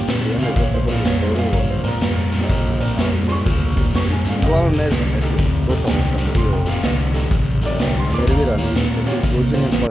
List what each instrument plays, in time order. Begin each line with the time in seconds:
0.07 fingered electric bass A#2, overdriven electric guitar D#3 C4, snare, closed hi-hat
0.37 fingered electric bass C#3, overdriven electric guitar D#3 C4, upright piano F4 G4 E5, closed hi-hat
0.43 upright piano F5
0.48 upright piano C#4 F4 G4
0.56 fingered electric bass A#1, overdriven electric guitar A#2 F3, upright piano C#5, kick, closed hi-hat
0.74 upright piano C5
0.87 overdriven electric guitar A#2 F3, upright piano C4 D4 G#4 F5, snare, closed hi-hat
1.04 fingered electric bass F2, overdriven electric guitar A#2 G3, upright piano C#5, snare, closed hi-hat
1.23 upright piano C5
1.34 overdriven electric guitar A#2 G3, upright piano C4 D4 G#4 E5, closed hi-hat
1.39 upright piano F5
1.53 fingered electric bass G2, overdriven electric guitar A#2 F3, upright piano C#5, kick, closed hi-hat
1.71 upright piano C5
1.83 fingered electric bass G#2, overdriven electric guitar A#2 F3, upright piano C4 D4 A#4, closed hi-hat
1.87 upright piano F4 A#4
2.01 fingered electric bass F2, overdriven electric guitar A#2 G3, snare, closed hi-hat
2.32 overdriven electric guitar A#2 G3, upright piano D4 F4, snare, closed hi-hat
2.40 upright piano C4 D4 G4
2.49 fingered electric bass A#1, overdriven electric guitar A#2 F3, kick, closed hi-hat
2.80 overdriven electric guitar A#2 F3, upright piano C4 D4 A#4, closed hi-hat
2.98 fingered electric bass F2, overdriven electric guitar A#2 G3, snare, closed hi-hat
3.28 overdriven electric guitar A#2 G3, upright piano C4 D4 G#4 C6, closed hi-hat
3.32 upright piano C#6
3.46 fingered electric bass D2, overdriven electric guitar A#2 F3, kick, snare, closed hi-hat
3.76 overdriven electric guitar A#2 F3, upright piano C4 D4 A#4, kick, closed hi-hat
3.93 fingered electric bass F2, overdriven electric guitar A#2 G3, upright piano C#6, snare, closed hi-hat
4.12 upright piano G#5
4.25 fingered electric bass G#2, overdriven electric guitar A#2 G3, upright piano D4 G4 F5, closed hi-hat
4.34 upright piano C4 D4 G#4
4.42 fingered electric bass F1, overdriven electric guitar F2 C3, upright piano G4 D#5, kick, closed hi-hat
4.73 overdriven electric guitar F2 C3, upright piano D#4 G4 A4, closed hi-hat
4.90 fingered electric bass C2, overdriven electric guitar F2 D3, snare, closed hi-hat
5.21 overdriven electric guitar F2 D3, upright piano D#4 G4 A4, closed hi-hat
5.37 fingered electric bass D2, overdriven electric guitar F2 C3, kick, closed hi-hat
5.69 fingered electric bass D#2, overdriven electric guitar F2 C3, upright piano D#4 G4 A4, closed hi-hat
5.84 fingered electric bass C2, overdriven electric guitar F2 D3, upright piano F#5, snare, closed hi-hat
5.89 upright piano G5
6.17 overdriven electric guitar F2 D3, upright piano G4 C5, closed hi-hat
6.27 upright piano D#4 G4 A4
6.34 fingered electric bass F1, overdriven electric guitar F2 C3, upright piano C6, kick, closed hi-hat
6.53 upright piano G5
6.66 overdriven electric guitar F2 C3, upright piano D#4 G4 A4 F5, snare, closed hi-hat
6.83 fingered electric bass C2, overdriven electric guitar F2 D3, upright piano D#5, snare, closed hi-hat
7.14 overdriven electric guitar F2 D3, upright piano D#4 G4 A4, closed hi-hat
7.31 fingered electric bass A1, overdriven electric guitar F2 C3, kick, closed hi-hat
7.62 overdriven electric guitar F2 C3, upright piano D#4 G4 A4 D5, closed hi-hat
7.79 fingered electric bass C2, overdriven electric guitar F2 D3, upright piano G5, snare, closed hi-hat
7.99 upright piano C6
8.10 fingered electric bass D#2, overdriven electric guitar F2 D3, upright piano G4 A4, closed hi-hat
8.14 upright piano D6
8.18 upright piano D#4 G4 C5
8.27 fingered electric bass D#2, overdriven electric guitar D#3 A#3, upright piano F5 A#5, kick, closed hi-hat
8.58 overdriven electric guitar D#3 A#3, upright piano F4 G4 C#5, closed hi-hat
8.75 fingered electric bass A#2, overdriven electric guitar D#3 C4, snare, closed hi-hat
9.06 overdriven electric guitar D#3 C4, upright piano F4 G4 C#5, closed hi-hat
9.23 fingered electric bass C3, overdriven electric guitar D#3 A#3, kick, snare, closed hi-hat
9.54 fingered electric bass C#3, overdriven electric guitar D#3 A#3, upright piano F4 G4 C5, closed hi-hat
9.71 fingered electric bass A1, overdriven electric guitar D#3 C4, snare, closed hi-hat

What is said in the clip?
vrijeme je dosta brzo curilo. Uh, ali uglavnom ne znam, eto, totalno sam bio uh, nanerviran sa tim suđenjem, pa